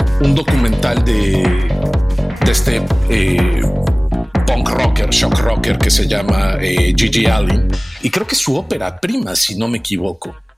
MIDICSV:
0, 0, Header, 1, 4, 480
1, 0, Start_track
1, 0, Time_signature, 4, 2, 24, 8
1, 0, Tempo, 483871
1, 9793, End_track
2, 0, Start_track
2, 0, Title_t, "Slap bass"
2, 0, Program_c, 0, 36
2, 0, Note_on_c, 0, 42, 91
2, 181, Note_off_c, 0, 42, 0
2, 239, Note_on_c, 0, 30, 83
2, 333, Note_off_c, 0, 30, 0
2, 479, Note_on_c, 0, 42, 87
2, 661, Note_off_c, 0, 42, 0
2, 716, Note_on_c, 0, 30, 92
2, 899, Note_off_c, 0, 30, 0
2, 958, Note_on_c, 0, 42, 97
2, 1199, Note_on_c, 0, 30, 76
2, 1213, Note_off_c, 0, 42, 0
2, 1293, Note_off_c, 0, 30, 0
2, 1326, Note_on_c, 0, 30, 88
2, 1410, Note_off_c, 0, 30, 0
2, 1681, Note_on_c, 0, 30, 83
2, 1774, Note_off_c, 0, 30, 0
2, 1807, Note_on_c, 0, 30, 103
2, 1890, Note_off_c, 0, 30, 0
2, 1921, Note_on_c, 0, 42, 96
2, 2102, Note_off_c, 0, 42, 0
2, 2160, Note_on_c, 0, 30, 88
2, 2254, Note_off_c, 0, 30, 0
2, 2399, Note_on_c, 0, 42, 81
2, 2581, Note_off_c, 0, 42, 0
2, 2639, Note_on_c, 0, 30, 93
2, 2821, Note_off_c, 0, 30, 0
2, 3119, Note_on_c, 0, 30, 78
2, 3213, Note_off_c, 0, 30, 0
2, 3248, Note_on_c, 0, 30, 93
2, 3331, Note_off_c, 0, 30, 0
2, 3600, Note_on_c, 0, 30, 84
2, 3694, Note_off_c, 0, 30, 0
2, 3727, Note_on_c, 0, 30, 102
2, 3810, Note_off_c, 0, 30, 0
2, 3840, Note_on_c, 0, 39, 96
2, 4021, Note_off_c, 0, 39, 0
2, 4082, Note_on_c, 0, 34, 86
2, 4175, Note_off_c, 0, 34, 0
2, 4319, Note_on_c, 0, 39, 86
2, 4501, Note_off_c, 0, 39, 0
2, 4561, Note_on_c, 0, 34, 89
2, 4742, Note_off_c, 0, 34, 0
2, 4798, Note_on_c, 0, 39, 96
2, 5040, Note_off_c, 0, 39, 0
2, 5040, Note_on_c, 0, 34, 76
2, 5134, Note_off_c, 0, 34, 0
2, 5167, Note_on_c, 0, 34, 88
2, 5250, Note_off_c, 0, 34, 0
2, 5278, Note_on_c, 0, 39, 86
2, 5461, Note_off_c, 0, 39, 0
2, 5519, Note_on_c, 0, 34, 83
2, 5613, Note_off_c, 0, 34, 0
2, 5645, Note_on_c, 0, 34, 104
2, 5729, Note_off_c, 0, 34, 0
2, 5760, Note_on_c, 0, 37, 95
2, 5941, Note_off_c, 0, 37, 0
2, 5999, Note_on_c, 0, 49, 84
2, 6093, Note_off_c, 0, 49, 0
2, 6239, Note_on_c, 0, 37, 86
2, 6421, Note_off_c, 0, 37, 0
2, 6482, Note_on_c, 0, 49, 96
2, 6662, Note_off_c, 0, 49, 0
2, 6719, Note_on_c, 0, 37, 97
2, 6960, Note_on_c, 0, 49, 80
2, 6975, Note_off_c, 0, 37, 0
2, 7054, Note_off_c, 0, 49, 0
2, 7087, Note_on_c, 0, 49, 93
2, 7170, Note_off_c, 0, 49, 0
2, 7199, Note_on_c, 0, 37, 80
2, 7381, Note_off_c, 0, 37, 0
2, 7439, Note_on_c, 0, 42, 96
2, 7662, Note_off_c, 0, 42, 0
2, 9793, End_track
3, 0, Start_track
3, 0, Title_t, "Muted slap bass strokes"
3, 2289, Note_on_c, 9, 29, 43
3, 2388, Note_off_c, 9, 29, 0
3, 6131, Note_on_c, 9, 29, 42
3, 6230, Note_off_c, 9, 29, 0
3, 9793, End_track
4, 0, Start_track
4, 0, Title_t, "Drums"
4, 0, Note_on_c, 9, 36, 116
4, 0, Note_on_c, 9, 42, 52
4, 98, Note_off_c, 9, 36, 0
4, 99, Note_off_c, 9, 42, 0
4, 238, Note_on_c, 9, 46, 110
4, 337, Note_off_c, 9, 46, 0
4, 366, Note_on_c, 9, 42, 66
4, 466, Note_off_c, 9, 42, 0
4, 473, Note_on_c, 9, 38, 122
4, 478, Note_on_c, 9, 36, 122
4, 479, Note_on_c, 9, 42, 50
4, 572, Note_off_c, 9, 38, 0
4, 577, Note_off_c, 9, 36, 0
4, 578, Note_off_c, 9, 42, 0
4, 718, Note_on_c, 9, 46, 101
4, 818, Note_off_c, 9, 46, 0
4, 845, Note_on_c, 9, 42, 66
4, 945, Note_off_c, 9, 42, 0
4, 958, Note_on_c, 9, 36, 113
4, 959, Note_on_c, 9, 42, 46
4, 1058, Note_off_c, 9, 36, 0
4, 1058, Note_off_c, 9, 42, 0
4, 1200, Note_on_c, 9, 46, 102
4, 1299, Note_off_c, 9, 46, 0
4, 1326, Note_on_c, 9, 42, 62
4, 1425, Note_off_c, 9, 42, 0
4, 1435, Note_on_c, 9, 38, 115
4, 1438, Note_on_c, 9, 36, 113
4, 1440, Note_on_c, 9, 42, 51
4, 1534, Note_off_c, 9, 38, 0
4, 1537, Note_off_c, 9, 36, 0
4, 1539, Note_off_c, 9, 42, 0
4, 1679, Note_on_c, 9, 46, 105
4, 1778, Note_off_c, 9, 46, 0
4, 1807, Note_on_c, 9, 42, 62
4, 1906, Note_off_c, 9, 42, 0
4, 1918, Note_on_c, 9, 42, 56
4, 1919, Note_on_c, 9, 36, 114
4, 2018, Note_off_c, 9, 36, 0
4, 2018, Note_off_c, 9, 42, 0
4, 2160, Note_on_c, 9, 46, 102
4, 2259, Note_off_c, 9, 46, 0
4, 2280, Note_on_c, 9, 38, 37
4, 2285, Note_on_c, 9, 42, 68
4, 2379, Note_off_c, 9, 38, 0
4, 2385, Note_off_c, 9, 42, 0
4, 2395, Note_on_c, 9, 38, 116
4, 2399, Note_on_c, 9, 36, 112
4, 2401, Note_on_c, 9, 42, 54
4, 2494, Note_off_c, 9, 38, 0
4, 2498, Note_off_c, 9, 36, 0
4, 2500, Note_off_c, 9, 42, 0
4, 2640, Note_on_c, 9, 46, 98
4, 2739, Note_off_c, 9, 46, 0
4, 2768, Note_on_c, 9, 42, 70
4, 2868, Note_off_c, 9, 42, 0
4, 2879, Note_on_c, 9, 36, 113
4, 2881, Note_on_c, 9, 42, 50
4, 2978, Note_off_c, 9, 36, 0
4, 2980, Note_off_c, 9, 42, 0
4, 3120, Note_on_c, 9, 46, 99
4, 3219, Note_off_c, 9, 46, 0
4, 3248, Note_on_c, 9, 42, 63
4, 3347, Note_off_c, 9, 42, 0
4, 3355, Note_on_c, 9, 38, 116
4, 3359, Note_on_c, 9, 36, 115
4, 3361, Note_on_c, 9, 42, 51
4, 3454, Note_off_c, 9, 38, 0
4, 3458, Note_off_c, 9, 36, 0
4, 3460, Note_off_c, 9, 42, 0
4, 3601, Note_on_c, 9, 46, 103
4, 3700, Note_off_c, 9, 46, 0
4, 3727, Note_on_c, 9, 42, 66
4, 3826, Note_off_c, 9, 42, 0
4, 3839, Note_on_c, 9, 36, 110
4, 3938, Note_off_c, 9, 36, 0
4, 4080, Note_on_c, 9, 46, 108
4, 4179, Note_off_c, 9, 46, 0
4, 4206, Note_on_c, 9, 42, 70
4, 4305, Note_off_c, 9, 42, 0
4, 4312, Note_on_c, 9, 38, 124
4, 4318, Note_on_c, 9, 36, 115
4, 4411, Note_off_c, 9, 38, 0
4, 4418, Note_off_c, 9, 36, 0
4, 4558, Note_on_c, 9, 46, 96
4, 4657, Note_off_c, 9, 46, 0
4, 4683, Note_on_c, 9, 42, 70
4, 4782, Note_off_c, 9, 42, 0
4, 4798, Note_on_c, 9, 36, 111
4, 4897, Note_off_c, 9, 36, 0
4, 5036, Note_on_c, 9, 46, 99
4, 5135, Note_off_c, 9, 46, 0
4, 5163, Note_on_c, 9, 42, 66
4, 5262, Note_off_c, 9, 42, 0
4, 5271, Note_on_c, 9, 38, 116
4, 5278, Note_on_c, 9, 36, 108
4, 5370, Note_off_c, 9, 38, 0
4, 5377, Note_off_c, 9, 36, 0
4, 5516, Note_on_c, 9, 46, 102
4, 5615, Note_off_c, 9, 46, 0
4, 5645, Note_on_c, 9, 42, 70
4, 5744, Note_off_c, 9, 42, 0
4, 5758, Note_on_c, 9, 36, 113
4, 5857, Note_off_c, 9, 36, 0
4, 5996, Note_on_c, 9, 46, 105
4, 6096, Note_off_c, 9, 46, 0
4, 6119, Note_on_c, 9, 38, 39
4, 6125, Note_on_c, 9, 42, 76
4, 6219, Note_off_c, 9, 38, 0
4, 6224, Note_off_c, 9, 42, 0
4, 6230, Note_on_c, 9, 38, 126
4, 6238, Note_on_c, 9, 36, 115
4, 6329, Note_off_c, 9, 38, 0
4, 6337, Note_off_c, 9, 36, 0
4, 6476, Note_on_c, 9, 46, 101
4, 6575, Note_off_c, 9, 46, 0
4, 6604, Note_on_c, 9, 42, 74
4, 6704, Note_off_c, 9, 42, 0
4, 6718, Note_on_c, 9, 36, 110
4, 6817, Note_off_c, 9, 36, 0
4, 6956, Note_on_c, 9, 46, 99
4, 7056, Note_off_c, 9, 46, 0
4, 7086, Note_on_c, 9, 42, 65
4, 7185, Note_off_c, 9, 42, 0
4, 7192, Note_on_c, 9, 38, 127
4, 7198, Note_on_c, 9, 36, 115
4, 7292, Note_off_c, 9, 38, 0
4, 7297, Note_off_c, 9, 36, 0
4, 7438, Note_on_c, 9, 36, 109
4, 7537, Note_off_c, 9, 36, 0
4, 9793, End_track
0, 0, End_of_file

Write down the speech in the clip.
un documental de de este eh, punk rocker, shock rocker que se llama eh, Gigi Allen. Y creo que es su ópera prima, si no me equivoco.